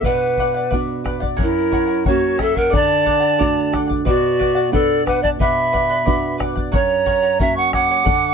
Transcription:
0.03 nylon-string guitar B2, pan flute B4, charango B4 D5 F#5, quena F#5, bombo low, shaker
0.37 charango B4 D5 F#5, bombo low
0.54 charango D5 F#5
0.70 nylon-string guitar B3 D4 F#4, charango B4 D5 F#5, bombo low, shaker
1.04 charango B4 D5 F#5, bombo rim, bombo low
1.20 charango D5 F#5, bombo low
1.36 nylon-string guitar F#2, charango A#4 C#5 F#5, bombo low
1.42 pan flute E4, quena A#4
1.71 charango A#4 C#5 F#5, bombo low
1.87 charango C#5 F#5
2.05 nylon-string guitar F#3 A#3 C#4, pan flute F#4, charango A#4 C#5 F#5, quena C#5, bombo low
2.37 pan flute A4, charango A#4 C#5 F#5, quena E5, bombo rim, bombo low
2.54 pan flute A#4, charango C#5 F#5, quena F#5, bombo low
2.70 nylon-string guitar D3, charango A4 D5 F#5, bombo low
2.75 pan flute D5, quena A5 A#5
3.04 charango A4 D5 F#5, bombo low
3.20 charango D5 F#5
3.38 nylon-string guitar A3 D4 F#4, charango A4 D5 F#5, bombo low
3.72 charango A4 D5 F#5, bombo rim, bombo low
3.88 charango D5 F#5, bombo low
4.05 nylon-string guitar B2, pan flute F#4, charango B4 D5 F#5, quena D5, bombo low
4.39 charango B4 D5 F#5, bombo low
4.55 charango D5 F#5
4.72 nylon-string guitar B3 D4 F#4, pan flute A4, charango B4 D5 F#5, quena D5, bombo low
5.06 charango B4 D5 F#5, pan flute B4, quena F#5, bombo rim, bombo low
5.22 pan flute D5, charango D5 F#5, quena A5, bombo low
5.39 nylon-string guitar B2, charango B4 D5 F#5, pan flute E5, quena B5, bombo low
5.72 charango B4 D5 F#5, bombo low
5.89 charango D5 F#5
6.05 nylon-string guitar B3 D4 F#4, charango B4 D5 F#5, bombo low
6.38 charango B4 D5 F#5, bombo rim, bombo low
6.56 charango D5 F#5, bombo low
6.72 nylon-string guitar F#2, charango A#4 C#5 F#5, pan flute C#5, quena A#5, bombo low, shaker
7.06 charango A#4 C#5 F#5, bombo low
7.22 charango C#5 F#5
7.39 nylon-string guitar A#3 C#4 F#4, charango A#4 C#5 F#5, pan flute E5, quena A#5, bombo low, shaker
7.55 pan flute F#5, quena C#6
7.73 charango A#4 C#5 F#5, pan flute F#5, quena D6, bombo rim, bombo low
7.90 charango C#5 F#5
8.04 nylon-string guitar D3, charango A4 D5 F#5, bombo low, shaker

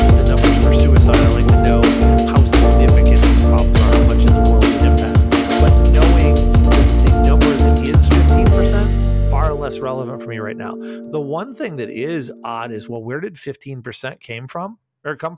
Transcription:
Already playing: fm electric piano A#3 F4 G4 A4 D5 F5
0.01 sub bass A#1, closed hi-hat
0.06 sub bass G1, fm electric piano A#3 F4 G4, kick, closed hi-hat
0.11 fm electric piano A4 D5
0.19 closed hi-hat
0.26 closed hi-hat
0.36 snare
0.44 snare, closed hi-hat, open hi-hat
0.58 sub bass C2, fm electric piano A#3 F4 G4, closed hi-hat
0.63 fm electric piano A4 D5
0.79 sub bass D2, closed hi-hat
0.96 sub bass G1, kick, closed hi-hat
1.02 fm electric piano A#3 F4 G4, closed hi-hat
1.07 fm electric piano A4 D5
1.14 snare, closed hi-hat
1.23 kick
1.31 closed hi-hat
1.40 closed hi-hat
1.45 fm electric piano A#3 F4 G4, kick, closed hi-hat
1.50 fm electric piano A4 F5
1.66 closed hi-hat
1.83 snare, closed hi-hat
1.99 sub bass C2, fm electric piano A#3 F4 G4 A4 F5, closed hi-hat
2.18 closed hi-hat
2.28 closed hi-hat
2.36 kick, closed hi-hat
2.53 sub bass A#1, snare, closed hi-hat
2.61 fm electric piano A#3 F4 G4 A4 D5
2.71 closed hi-hat
2.80 closed hi-hat
2.85 sub bass A#1, fm electric piano A#3 D4 F4, kick, closed hi-hat
2.90 fm electric piano A4 D5
2.97 closed hi-hat
3.06 closed hi-hat
3.15 snare
3.23 snare, closed hi-hat, open hi-hat
3.37 sub bass D2, fm electric piano A#3 D4 F4, closed hi-hat
3.42 fm electric piano A4 D5
3.58 sub bass F1, closed hi-hat
3.75 sub bass A#1, kick, snare, closed hi-hat, open hi-hat
3.81 fm electric piano A#3 D4 F4
3.86 fm electric piano A4 D5
3.93 snare, closed hi-hat
4.02 kick
4.10 closed hi-hat
4.20 closed hi-hat
4.24 fm electric piano A#3 D4 F4, kick, closed hi-hat
4.29 fm electric piano A4 F5
4.45 closed hi-hat
4.61 snare, closed hi-hat
4.63 closed hi-hat
4.78 sub bass D2, fm electric piano A#3 D4 F4 A4 F5, closed hi-hat
4.98 closed hi-hat
5.07 closed hi-hat
5.15 kick, closed hi-hat
5.32 snare, closed hi-hat
5.48 fm electric piano A#3 D4 F4 A4 F5, snare, closed hi-hat, open hi-hat
5.59 sub bass D2, closed hi-hat
5.64 sub bass A#1, fm electric piano A#3 D4 F4, kick, closed hi-hat
5.69 fm electric piano A4 D5
5.76 closed hi-hat
5.85 closed hi-hat
5.93 snare
6.02 snare, closed hi-hat, open hi-hat
6.16 sub bass D2, fm electric piano A#3 D4 F4, closed hi-hat
6.21 fm electric piano A4 D5
6.36 sub bass F1, closed hi-hat
6.54 sub bass A#1, kick, closed hi-hat
6.61 fm electric piano A#3 D4 F4, closed hi-hat
6.66 fm electric piano A4 D5
6.72 snare, closed hi-hat
6.81 kick
6.89 closed hi-hat
6.99 closed hi-hat
7.03 fm electric piano A#3 D4 F4, kick, closed hi-hat
7.08 fm electric piano A4 F5
7.24 closed hi-hat
7.41 snare, closed hi-hat
7.51 closed hi-hat
7.57 sub bass D2, fm electric piano A#3 D4 F4 A4 F5, closed hi-hat
7.68 closed hi-hat
7.76 closed hi-hat
7.85 closed hi-hat
7.94 sub bass D2, kick, closed hi-hat
8.03 closed hi-hat
8.11 snare, closed hi-hat
8.22 closed hi-hat
8.27 fm electric piano A#3 D4 F4 A4 F5, closed hi-hat
8.38 sub bass F1, fm electric piano A#3, closed hi-hat
8.44 sub bass G1, fm electric piano F4 G4, kick, crash
8.49 fm electric piano A4 D5

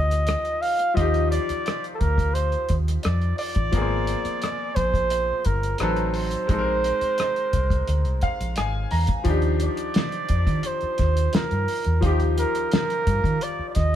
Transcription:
Already playing: fingered electric bass D2, grand piano F3 D#4 F4 G4, flugelhorn D#5
0.11 cross-stick, closed hi-hat
0.27 cross-stick, closed hi-hat
0.45 closed hi-hat
0.62 flugelhorn F5, open hi-hat
0.79 closed hi-hat
0.94 fingered electric bass D#2, grand piano F3 F4, flugelhorn D#5, kick, closed hi-hat
0.98 grand piano D#4 G4
1.14 closed hi-hat
1.32 flugelhorn D5, closed hi-hat
1.49 muted fingered electric bass stroke, closed hi-hat
1.66 cross-stick, closed hi-hat
1.84 closed hi-hat
1.95 flugelhorn A4
2.00 fingered electric bass D2, flugelhorn A#4, kick, closed hi-hat
2.18 kick, closed hi-hat
2.34 flugelhorn C5, closed hi-hat
2.52 closed hi-hat
2.69 fingered electric bass D#2, kick, cross-stick, closed hi-hat
2.88 cross-stick, closed hi-hat
3.03 fingered electric bass F2, flugelhorn D5, cross-stick, closed hi-hat
3.22 closed hi-hat
3.38 flugelhorn D5, open hi-hat
3.55 fingered electric bass A1, kick, closed hi-hat
3.72 fingered electric bass G#1, grand piano F3 A#3 B3, kick, closed hi-hat
3.77 grand piano G#4
3.81 grand piano C4
4.07 closed hi-hat
4.25 muted fingered electric bass stroke, closed hi-hat
4.42 cross-stick, closed hi-hat
4.76 fingered electric bass A#1, flugelhorn C5, kick, closed hi-hat
4.94 kick, closed hi-hat
5.10 closed hi-hat
5.45 fingered electric bass G1, flugelhorn A#4, kick, closed hi-hat
5.63 closed hi-hat
5.78 fingered electric bass A1, grand piano F#3 C4 D#4 A4, flugelhorn B4, cross-stick, closed hi-hat
5.97 closed hi-hat
6.09 flugelhorn B4
6.14 flugelhorn C5, open hi-hat
6.31 closed hi-hat
6.47 fingered electric bass A#1, grand piano G#3 C4 D#4, kick, closed hi-hat
6.52 grand piano A4
6.58 grand piano A#4
6.84 closed hi-hat
7.01 muted fingered electric bass stroke, closed hi-hat
7.18 cross-stick, closed hi-hat
7.36 closed hi-hat
7.53 fingered electric bass C2, kick, closed hi-hat
7.70 kick, closed hi-hat
7.88 fingered electric bass D2, closed hi-hat
8.05 fingered electric bass C2, closed hi-hat
8.21 grand piano F5, kick, cross-stick, closed hi-hat
8.41 fingered electric bass A#1, closed hi-hat
8.56 fingered electric bass G#1, grand piano G#5, cross-stick, closed hi-hat
8.91 fingered electric bass E2, grand piano A#5, open hi-hat
9.07 kick, closed hi-hat
9.24 fingered electric bass D#2, grand piano F3 D4 D#4, kick, closed hi-hat
9.29 grand piano G4
9.42 closed hi-hat
9.60 flugelhorn D5, closed hi-hat
9.77 closed hi-hat
9.94 snare, closed hi-hat
10.12 closed hi-hat
10.29 fingered electric bass F2, kick, closed hi-hat
10.47 fingered electric bass D#3, kick, closed hi-hat
10.63 flugelhorn C5, closed hi-hat
10.81 muted fingered electric bass stroke, closed hi-hat
10.98 fingered electric bass D#2, kick, snare, closed hi-hat
11.17 closed hi-hat
11.33 flugelhorn A#4, muted fingered electric bass stroke, snare, closed hi-hat
11.51 fingered electric bass G2, closed hi-hat
11.68 open hi-hat
11.84 fingered electric bass E2, closed hi-hat
12.01 fingered electric bass D#2, grand piano F3 D#4 F4, kick, closed hi-hat
12.05 flugelhorn G4, grand piano G4
12.20 closed hi-hat
12.38 flugelhorn A#4, closed hi-hat
12.55 closed hi-hat
12.72 flugelhorn A#4, snare, closed hi-hat
12.90 closed hi-hat
13.07 fingered electric bass G2, kick, closed hi-hat
13.24 fingered electric bass D#3, kick, closed hi-hat
13.41 flugelhorn D5, closed hi-hat
13.59 muted fingered electric bass stroke
13.70 flugelhorn D5
13.75 fingered electric bass D#2, flugelhorn D#5, kick, snare, closed hi-hat

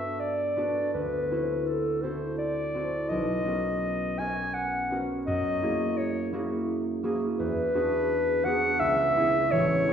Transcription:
Already playing: harp G2 B3 D4 F#4 G4 A4, clarinet E5
0.20 clarinet D5
0.57 harp B3 D4 F#4 A4
0.94 harp D2, clarinet B4
1.31 harp C4 E4 F#4 A4
1.67 clarinet A4
2.02 harp C4 E4 F#4 A4, clarinet C5
2.38 clarinet D5
2.74 harp C4 E4 F#4 A4
3.09 harp B1, clarinet D#5
3.45 harp B3 C#4 F#4
3.49 harp A#4
4.19 harp B3 C#4 F#4 A#4, clarinet G#5
4.54 clarinet F#5
4.91 harp B3 C#4 F#4 A#4
5.27 harp F#2, clarinet D#5
5.62 harp A#3 E4 F#4 G#4
5.98 clarinet C#5
6.33 harp A#3 E4 F#4 G#4
7.03 harp A#3 E4 F#4 G#4
7.39 harp E2, clarinet B4
7.74 harp B3 D4 F#4 G#4
8.43 harp B3 D4 F#4, clarinet F#5
8.48 harp G#4
8.80 harp C#2, clarinet E5
9.16 harp B3 C#4 E4 G#4
9.51 harp A1, clarinet C#5
9.87 harp B3 C#4 E4 G#4

